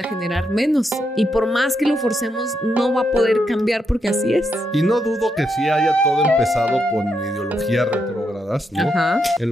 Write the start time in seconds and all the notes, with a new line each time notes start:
0.04 C#4 C#5
0.92 C4 C5
1.85 C4 C#5
2.32 C#5
2.76 C4 C5
3.16 G3
3.37 G#4
4.07 G#3 C5
4.53 G3 C#5
5.42 G5
6.25 C4 E5
6.39 F5
6.68 G3
7.05 F5
7.13 C#5
7.51 G#3 C5
7.93 G3
8.75 G5
8.83 F5